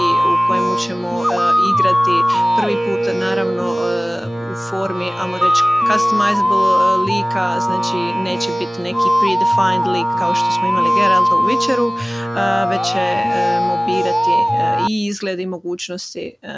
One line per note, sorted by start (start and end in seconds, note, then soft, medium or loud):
0.00 1.73 A#2 medium
0.00 2.34 F3 medium
0.00 0.49 A#3 medium
0.00 0.79 C6 medium
0.49 1.11 A#3 medium
1.11 2.96 A#3 medium
1.24 1.31 D#6 loud
1.29 1.39 F5 medium
1.38 1.68 D#6 loud
1.66 2.35 C#6 loud
1.73 4.23 A#2 medium
2.34 4.83 F3 medium
2.34 2.70 A#5 loud
2.69 4.00 A#4 medium
2.96 3.60 A#3 medium
3.60 5.81 A#3 medium
4.23 7.05 A#2 medium
4.84 5.19 F3 medium
5.19 7.68 F3 medium
5.41 5.83 D#6 medium
5.81 6.43 A#3 medium
5.81 6.35 C#6 medium
6.34 6.47 B5 medium
6.43 8.29 A#3 medium
6.43 7.08 C6 medium
7.05 9.51 A#2 medium
7.05 8.66 A#5 medium
7.68 10.13 F3 soft
8.29 8.91 A#3 medium
8.91 10.77 A#3 medium
8.91 9.29 C6 medium
9.27 9.80 A#5 medium
9.51 11.99 A#2 soft
9.80 10.03 G#5 medium
9.80 9.84 A#5 medium
10.01 10.60 A#5 medium
10.13 12.63 F3 medium
10.59 12.00 C6 medium
10.77 11.39 A#3 medium
11.39 13.24 A#3 medium
11.99 14.48 A#2 medium
12.36 12.85 F5 medium
12.63 14.88 F3 medium
12.84 14.08 G#5 medium
13.24 13.86 A#3 medium
13.86 14.88 A#3 medium
14.07 14.50 A#5 loud
14.48 14.88 A#2 medium
14.48 14.81 G#5 medium
14.80 14.88 A#5 medium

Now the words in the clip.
u kojemu ćemo uh, igrati prvi put naravno uh, u formi, ajmo reći, customizable uh, lika, znači neće biti neki predefined lik kao što smo imali Geralta u Witcheru, već ćemo birati i izgled i mogućnosti